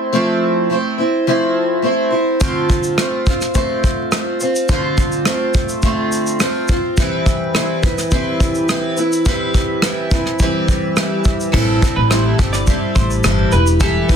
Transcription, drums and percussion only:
2.41 kick, shaker
2.70 kick, shaker
2.83 shaker
2.98 cross-stick, shaker
3.26 kick, shaker
3.41 cross-stick, shaker
3.55 kick, shaker
3.84 kick, shaker
4.12 cross-stick, shaker
4.40 shaker
4.55 shaker
4.69 kick, shaker
4.98 kick, shaker
5.12 shaker
5.25 cross-stick, shaker
5.54 kick, shaker
5.69 shaker
5.82 kick, shaker
6.12 shaker
6.27 shaker
6.40 cross-stick, shaker
6.68 kick, shaker
6.97 kick, shaker
7.26 kick, shaker
7.55 cross-stick, shaker
7.83 kick, shaker
7.98 cross-stick, shaker
8.11 kick, shaker
8.40 kick, shaker
8.55 shaker
8.69 cross-stick, shaker
8.97 shaker
9.12 shaker
9.26 kick, shaker
9.54 kick, shaker
9.82 cross-stick, shaker
10.11 kick, shaker
10.26 cross-stick
10.39 kick, shaker
10.68 kick, shaker
10.97 cross-stick, shaker
11.24 kick, shaker
11.40 shaker
11.54 kick, crash
11.82 kick, shaker
12.11 cross-stick, shaker
12.39 kick, shaker
12.54 cross-stick, shaker
12.67 kick, shaker
12.96 kick, shaker
13.10 shaker
13.24 cross-stick, shaker
13.52 shaker
13.67 shaker
13.80 kick, shaker
14.09 kick, shaker

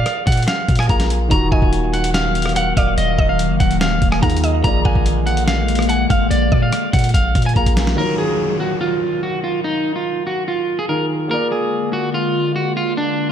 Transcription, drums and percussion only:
0.06 cross-stick, closed hi-hat
0.27 kick, closed hi-hat
0.32 closed hi-hat
0.37 closed hi-hat
0.42 closed hi-hat
0.48 snare, closed hi-hat
0.68 kick, closed hi-hat
0.75 cross-stick, closed hi-hat
0.82 closed hi-hat
0.89 kick, closed hi-hat
1.00 snare, closed hi-hat
1.10 closed hi-hat
1.31 kick, closed hi-hat
1.52 kick
1.62 kick
1.73 closed hi-hat
1.94 closed hi-hat
2.04 closed hi-hat
2.14 snare, closed hi-hat
2.35 closed hi-hat
2.42 cross-stick, closed hi-hat
2.49 closed hi-hat
2.56 closed hi-hat
2.77 kick, closed hi-hat
2.98 closed hi-hat
3.19 kick
3.39 closed hi-hat
3.60 kick, closed hi-hat, open hi-hat
3.71 closed hi-hat
3.81 snare, closed hi-hat
4.02 kick, closed hi-hat
4.12 cross-stick
4.23 kick, closed hi-hat
4.30 closed hi-hat
4.37 closed hi-hat
4.44 closed hi-hat
4.64 kick, closed hi-hat
4.85 kick
4.95 kick
5.06 closed hi-hat
5.27 closed hi-hat
5.37 closed hi-hat
5.48 snare, closed hi-hat
5.68 closed hi-hat
5.75 cross-stick, closed hi-hat
5.82 closed hi-hat
5.89 closed hi-hat
6.10 kick, closed hi-hat
6.31 closed hi-hat
6.52 kick
6.72 cross-stick, closed hi-hat
6.93 kick, closed hi-hat
6.99 closed hi-hat
7.04 closed hi-hat
7.09 closed hi-hat
7.14 kick, closed hi-hat
7.35 kick, closed hi-hat
7.42 closed hi-hat
7.49 closed hi-hat
7.56 kick, closed hi-hat
7.66 kick, closed hi-hat
7.77 snare, closed hi-hat
7.87 snare

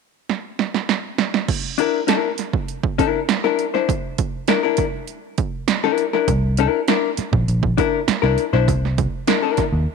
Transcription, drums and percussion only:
0.29 snare
0.59 snare
0.74 snare
0.89 snare
1.18 snare
1.34 snare
1.48 kick, crash
1.78 closed hi-hat
2.08 snare, closed hi-hat
2.38 snare, closed hi-hat
2.53 kick
2.68 closed hi-hat
2.83 kick
2.99 kick, closed hi-hat
3.29 snare, closed hi-hat
3.44 snare
3.59 closed hi-hat
3.75 snare
3.89 kick, closed hi-hat
4.18 kick, closed hi-hat
4.48 snare, closed hi-hat
4.77 kick, closed hi-hat
5.07 closed hi-hat
5.38 kick, closed hi-hat
5.68 snare, closed hi-hat
5.84 snare
5.98 closed hi-hat
6.13 snare
6.28 kick, closed hi-hat
6.57 closed hi-hat
6.88 snare, closed hi-hat
7.17 snare, closed hi-hat
7.33 kick
7.48 closed hi-hat
7.63 kick
7.78 kick, closed hi-hat
8.08 snare, closed hi-hat
8.23 snare
8.38 closed hi-hat
8.54 snare
8.68 kick, closed hi-hat
8.85 snare
8.98 kick, closed hi-hat
9.27 snare, closed hi-hat
9.57 kick, snare, closed hi-hat

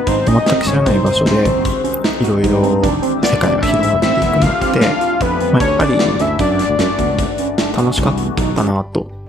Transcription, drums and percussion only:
0.07 kick, closed hi-hat
0.27 kick, closed hi-hat
0.46 snare, closed hi-hat
0.67 snare, closed hi-hat
0.86 kick, closed hi-hat
1.06 closed hi-hat
1.26 snare, closed hi-hat
1.45 kick, closed hi-hat
1.65 kick, closed hi-hat
1.85 closed hi-hat
2.04 snare, closed hi-hat
2.24 closed hi-hat
2.44 kick, closed hi-hat
2.64 closed hi-hat
2.84 kick, closed hi-hat
3.03 closed hi-hat
3.23 snare, closed hi-hat
3.43 closed hi-hat
3.63 kick, closed hi-hat
3.83 closed hi-hat
4.02 snare, closed hi-hat
4.22 kick, snare, closed hi-hat
4.42 kick, snare, closed hi-hat
4.62 kick, snare, closed hi-hat
4.81 snare, closed hi-hat
5.01 closed hi-hat
5.21 kick, closed hi-hat
5.40 closed hi-hat
5.60 kick, closed hi-hat
5.80 kick, closed hi-hat
5.99 snare, closed hi-hat
6.19 snare, closed hi-hat
6.39 kick, closed hi-hat
6.59 snare, closed hi-hat
6.79 snare, closed hi-hat
6.99 kick, closed hi-hat
7.18 kick, closed hi-hat
7.38 closed hi-hat
7.58 snare, closed hi-hat
7.78 closed hi-hat
7.98 kick, closed hi-hat
8.18 closed hi-hat
8.37 kick, closed hi-hat
8.57 closed hi-hat

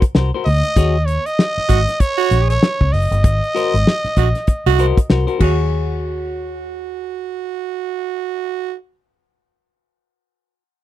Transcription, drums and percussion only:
0.02 kick, closed hi-hat
0.15 snare
0.46 open hi-hat
0.64 closed hi-hat
0.76 kick, closed hi-hat
1.08 closed hi-hat
1.26 closed hi-hat
1.39 snare
1.58 snare
1.69 kick, closed hi-hat
1.88 snare, closed hi-hat
2.00 kick, closed hi-hat
2.19 closed hi-hat
2.31 closed hi-hat
2.50 closed hi-hat
2.63 snare
2.81 kick
2.94 open hi-hat
3.12 closed hi-hat
3.24 kick, closed hi-hat
3.44 closed hi-hat
3.56 closed hi-hat
3.75 closed hi-hat
3.87 snare
4.05 snare, closed hi-hat
4.17 kick, closed hi-hat
4.35 snare, closed hi-hat
4.47 kick, closed hi-hat
4.79 closed hi-hat
4.97 kick, closed hi-hat
5.10 snare
5.28 closed hi-hat
5.40 kick, crash

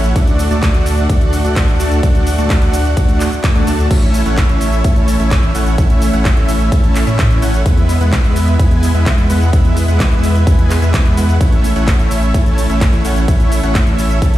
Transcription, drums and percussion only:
0.04 closed hi-hat, shaker
0.16 kick, closed hi-hat, ride, shaker
0.27 closed hi-hat, shaker
0.39 open hi-hat, shaker
0.51 closed hi-hat, shaker
0.63 kick, clap, closed hi-hat, ride, shaker
0.74 closed hi-hat, shaker
0.86 open hi-hat, shaker
0.98 shaker
1.09 kick, closed hi-hat, ride, shaker
1.21 closed hi-hat, shaker
1.33 open hi-hat, shaker
1.45 closed hi-hat, shaker
1.56 kick, clap, closed hi-hat, ride, shaker
1.68 closed hi-hat, shaker
1.80 open hi-hat, shaker
1.92 closed hi-hat, shaker
2.03 kick, closed hi-hat, ride, shaker
2.15 closed hi-hat, shaker
2.27 open hi-hat, shaker
2.38 closed hi-hat, shaker
2.50 kick, clap, closed hi-hat, ride, shaker
2.62 closed hi-hat, shaker
2.73 open hi-hat, shaker
2.85 closed hi-hat, shaker
2.97 kick, closed hi-hat, ride, shaker
3.09 closed hi-hat, shaker
3.20 clap, open hi-hat, shaker
3.32 closed hi-hat, shaker
3.44 kick, clap, closed hi-hat, ride, shaker
3.55 closed hi-hat, shaker
3.67 open hi-hat, shaker
3.79 closed hi-hat, shaker
3.91 kick, closed hi-hat, crash, ride, shaker
4.02 closed hi-hat, shaker
4.14 open hi-hat, shaker
4.26 closed hi-hat, shaker
4.38 kick, clap, closed hi-hat, ride, shaker
4.49 closed hi-hat, shaker
4.61 open hi-hat, shaker
4.73 closed hi-hat, shaker
4.84 kick, closed hi-hat, ride, shaker
4.96 closed hi-hat, shaker
5.08 open hi-hat, shaker
5.20 closed hi-hat, shaker
5.31 kick, clap, closed hi-hat, ride, shaker
5.43 closed hi-hat, shaker
5.55 open hi-hat, shaker
5.67 closed hi-hat, shaker
5.78 kick, closed hi-hat, ride, shaker
5.90 closed hi-hat, shaker
6.02 open hi-hat, shaker
6.14 shaker
6.25 kick, clap, closed hi-hat, ride, shaker
6.37 closed hi-hat, shaker
6.49 open hi-hat, shaker
6.60 closed hi-hat, shaker
6.72 kick, closed hi-hat, ride, shaker
6.84 closed hi-hat, shaker
6.96 clap, open hi-hat, shaker
7.07 closed hi-hat, shaker
7.19 kick, clap, closed hi-hat, ride, shaker
7.31 closed hi-hat, shaker
7.42 open hi-hat, shaker
7.54 closed hi-hat, shaker
7.66 kick, closed hi-hat, ride, shaker
7.77 closed hi-hat, shaker
7.89 open hi-hat, shaker
8.01 closed hi-hat, shaker
8.13 kick, clap, closed hi-hat, ride, shaker
8.24 closed hi-hat, shaker
8.36 open hi-hat, shaker
8.48 shaker
8.59 kick, closed hi-hat, ride, shaker
8.71 closed hi-hat, shaker
8.83 open hi-hat, shaker
8.95 shaker
9.06 kick, clap, closed hi-hat, ride, shaker
9.18 closed hi-hat, shaker
9.30 open hi-hat, shaker
9.41 closed hi-hat, shaker
9.53 kick, closed hi-hat, ride, shaker
9.65 closed hi-hat, shaker
9.77 open hi-hat, shaker
9.88 closed hi-hat, shaker
10.00 kick, clap, closed hi-hat, ride, shaker
10.12 closed hi-hat, shaker
10.24 open hi-hat, shaker
10.35 closed hi-hat, shaker
10.47 kick, closed hi-hat, ride, shaker
10.59 closed hi-hat, shaker
10.71 clap, open hi-hat, shaker
10.82 closed hi-hat, shaker
10.94 kick, clap, closed hi-hat, ride, shaker
11.06 closed hi-hat, shaker
11.17 open hi-hat, shaker
11.29 shaker
11.41 kick, closed hi-hat, ride, shaker
11.52 closed hi-hat, shaker
11.64 open hi-hat, shaker
11.76 closed hi-hat, shaker
11.88 kick, clap, closed hi-hat, ride, shaker
11.99 closed hi-hat, shaker
12.11 open hi-hat, shaker
12.23 closed hi-hat, shaker
12.34 kick, closed hi-hat, ride, shaker
12.46 closed hi-hat, shaker
12.58 open hi-hat, shaker
12.70 closed hi-hat, shaker
12.81 kick, clap, closed hi-hat, ride, shaker
12.93 closed hi-hat, shaker
13.05 open hi-hat, shaker
13.16 closed hi-hat, shaker
13.28 kick, closed hi-hat, ride, shaker
13.40 closed hi-hat, shaker
13.52 open hi-hat, shaker
13.64 closed hi-hat, shaker
13.75 kick, clap, closed hi-hat, ride, shaker
13.87 closed hi-hat, shaker
13.99 open hi-hat, shaker
14.10 closed hi-hat, shaker
14.22 kick, closed hi-hat, ride, shaker
14.34 closed hi-hat

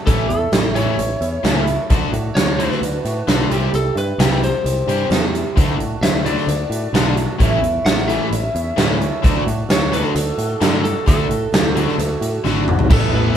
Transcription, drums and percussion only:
0.07 kick, closed hi-hat
0.30 closed hi-hat
0.53 snare, closed hi-hat
0.76 closed hi-hat
0.99 closed hi-hat
1.22 closed hi-hat
1.45 snare, closed hi-hat
1.67 closed hi-hat
1.90 kick, closed hi-hat
2.13 closed hi-hat
2.37 snare, closed hi-hat
2.60 closed hi-hat
2.71 snare
2.83 closed hi-hat
3.05 closed hi-hat
3.28 snare, closed hi-hat
3.51 closed hi-hat
3.74 closed hi-hat
3.97 closed hi-hat
4.20 snare, closed hi-hat
4.32 snare
4.43 closed hi-hat
4.66 closed hi-hat
4.89 closed hi-hat
5.12 snare, closed hi-hat
5.35 closed hi-hat
5.57 kick, closed hi-hat
5.80 closed hi-hat
6.03 snare, closed hi-hat
6.26 closed hi-hat
6.37 snare
6.48 closed hi-hat
6.72 closed hi-hat
6.95 snare, closed hi-hat
7.17 closed hi-hat
7.40 kick, closed hi-hat
7.64 closed hi-hat
7.86 snare, closed hi-hat
7.98 snare
8.09 closed hi-hat
8.32 closed hi-hat
8.56 closed hi-hat
8.78 snare, closed hi-hat
9.01 closed hi-hat
9.24 kick, closed hi-hat
9.48 closed hi-hat
9.70 snare, closed hi-hat
9.93 closed hi-hat
10.15 closed hi-hat
10.38 closed hi-hat
10.62 snare, closed hi-hat
10.85 closed hi-hat
11.07 kick, closed hi-hat
11.31 closed hi-hat
11.54 snare, closed hi-hat
11.76 closed hi-hat
11.88 snare
11.99 closed hi-hat
12.22 closed hi-hat
12.45 snare
12.68 mid tom
12.79 floor tom
12.90 kick, crash

